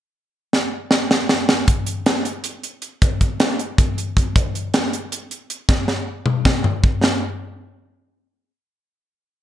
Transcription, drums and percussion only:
0.53 snare medium
0.91 snare medium
1.11 snare medium
1.29 snare medium
1.49 snare medium
1.68 kick loud
1.68 closed hi-hat medium
1.86 closed hi-hat medium
2.06 snare medium
2.06 closed hi-hat medium
2.25 closed hi-hat medium
2.44 closed hi-hat medium
2.63 closed hi-hat medium
2.82 closed hi-hat medium
3.02 kick loud
3.02 closed hi-hat medium
3.21 kick medium
3.21 closed hi-hat medium
3.40 snare loud
3.40 closed hi-hat medium
3.59 closed hi-hat medium
3.78 kick loud
3.78 closed hi-hat medium
3.98 closed hi-hat medium
4.17 kick medium
4.17 closed hi-hat medium
4.36 kick loud
4.36 closed hi-hat medium
4.55 closed hi-hat medium
4.74 snare medium
4.74 closed hi-hat medium
4.93 closed hi-hat medium
5.12 closed hi-hat medium
5.31 closed hi-hat medium
5.50 closed hi-hat medium
5.69 kick loud
5.69 snare soft
5.88 snare medium
6.26 mid tom medium
6.45 kick medium
6.45 snare medium
6.64 floor tom medium
6.84 kick medium
7.04 snare medium

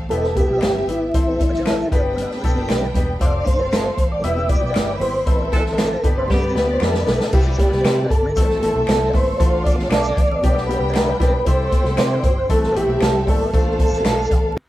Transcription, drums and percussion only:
0.09 closed hi-hat medium
0.09 muted conga soft
0.09 high conga medium
0.09 low conga medium
0.24 snare soft
0.35 kick medium
0.35 closed hi-hat medium
0.35 muted conga soft
0.35 high conga medium
0.49 high conga medium
0.61 finger snap medium
0.61 snare loud
0.61 closed hi-hat medium
0.75 low conga medium
0.88 closed hi-hat medium
0.88 muted conga soft
0.88 high conga medium
0.88 low conga medium
1.14 kick loud
1.14 closed hi-hat medium
1.14 muted conga soft
1.40 kick medium
1.40 closed hi-hat medium
1.40 muted conga soft
1.40 high conga medium
1.53 snare soft
1.66 finger snap loud
1.66 snare loud
1.66 closed hi-hat medium
1.92 kick loud
1.92 closed hi-hat medium
1.92 muted conga soft
1.92 high conga soft
2.18 closed hi-hat medium
2.18 muted conga soft
2.18 high conga medium
2.18 low conga medium
2.31 snare soft
2.43 kick medium
2.43 closed hi-hat medium
2.43 high conga medium
2.57 high conga medium
2.69 finger snap medium
2.69 snare loud
2.69 closed hi-hat medium
2.69 muted conga soft
2.81 low conga medium
2.94 kick medium
2.94 closed hi-hat medium
2.94 muted conga soft
2.94 high conga medium
2.94 low conga medium
3.20 kick loud
3.20 closed hi-hat medium
3.20 muted conga soft
3.46 kick medium
3.46 closed hi-hat medium
3.46 muted conga soft
3.46 high conga medium
3.73 finger snap loud
3.73 snare loud
3.73 closed hi-hat medium
3.97 kick medium
3.97 closed hi-hat medium
3.97 high conga soft
4.22 closed hi-hat medium
4.22 high conga medium
4.22 low conga medium
4.47 kick medium
4.47 closed hi-hat medium
4.47 high conga medium
4.62 high conga medium
4.74 finger snap medium
4.74 snare loud
4.74 closed hi-hat medium
4.74 muted conga soft
4.87 low conga medium
5.00 open hi-hat medium
5.00 high conga medium
5.00 low conga medium
5.27 kick loud
5.27 closed hi-hat medium
5.52 kick medium
5.52 closed hi-hat medium
5.52 muted conga soft
5.52 high conga medium
5.66 snare soft
5.78 finger snap loud
5.78 snare loud
5.78 closed hi-hat medium
5.78 muted conga soft
6.03 kick medium
6.03 closed hi-hat medium
6.03 muted conga soft
6.03 high conga soft
6.28 kick medium
6.28 snare medium
6.28 muted conga soft
6.28 high conga medium
6.28 low conga medium
6.55 snare medium
6.55 muted conga soft
6.55 high conga medium
6.69 high conga medium
6.80 finger snap medium
6.80 snare medium
6.94 snare medium
6.94 low conga medium
7.07 snare loud
7.07 muted conga soft
7.07 high conga medium
7.07 low conga medium
7.20 snare medium
7.33 kick loud
7.33 crash medium
7.33 muted conga soft
7.59 kick medium
7.59 closed hi-hat medium
7.59 muted conga soft
7.59 high conga medium
7.72 snare soft
7.84 finger snap medium
7.84 snare loud
7.84 closed hi-hat medium
7.84 muted conga soft
8.10 kick medium
8.10 closed hi-hat medium
8.10 muted conga soft
8.10 high conga soft
8.36 kick medium
8.36 closed hi-hat medium
8.36 muted conga soft
8.36 high conga medium
8.36 low conga medium
8.50 snare soft
8.62 closed hi-hat medium
8.62 muted conga soft
8.62 high conga medium
8.76 high conga medium
8.87 finger snap medium
8.87 snare loud
8.87 closed hi-hat medium
9.02 low conga medium
9.13 kick medium
9.13 open hi-hat medium
9.13 muted conga soft
9.13 high conga medium
9.13 low conga medium
9.40 kick loud
9.40 closed hi-hat medium
9.40 muted conga soft
9.65 kick medium
9.65 closed hi-hat medium
9.65 muted conga soft
9.65 high conga medium
9.79 snare soft
9.91 finger snap loud
9.91 snare loud
9.91 closed hi-hat medium
9.91 muted conga soft
10.17 kick medium
10.17 closed hi-hat medium
10.17 muted conga soft
10.17 high conga soft
10.43 kick medium
10.43 closed hi-hat medium
10.43 muted conga soft
10.43 high conga medium
10.43 low conga medium
10.57 snare soft
10.69 closed hi-hat medium
10.69 high conga medium
10.82 high conga medium
10.94 finger snap medium
10.94 snare loud
10.94 closed hi-hat medium
11.08 low conga medium
11.20 kick medium
11.20 closed hi-hat medium
11.20 muted conga soft
11.20 high conga medium
11.20 low conga medium
11.46 kick loud
11.46 closed hi-hat medium
11.46 muted conga soft
11.72 kick medium
11.72 closed hi-hat medium
11.72 muted conga soft
11.72 high conga medium
11.85 snare soft
11.97 finger snap loud
11.97 snare loud
11.97 closed hi-hat medium
12.23 kick medium
12.23 closed hi-hat medium
12.23 muted conga soft
12.23 high conga soft
12.49 kick medium
12.49 closed hi-hat medium
12.49 high conga medium
12.49 low conga medium
12.63 snare soft
12.75 closed hi-hat medium
12.75 muted conga soft
12.75 high conga medium
12.90 high conga medium
13.00 finger snap medium
13.00 snare loud
13.00 closed hi-hat medium
13.00 muted conga soft
13.14 low conga medium
13.27 kick medium
13.27 open hi-hat medium
13.27 muted conga soft
13.27 high conga medium
13.27 low conga medium
13.54 kick loud
13.54 closed hi-hat medium
13.54 muted conga soft
13.79 kick medium
13.79 closed hi-hat medium
13.79 muted conga soft
13.79 high conga medium
13.93 snare soft
14.05 finger snap loud
14.05 snare loud
14.05 closed hi-hat medium
14.30 kick medium
14.30 closed hi-hat medium
14.30 muted conga soft
14.30 high conga soft

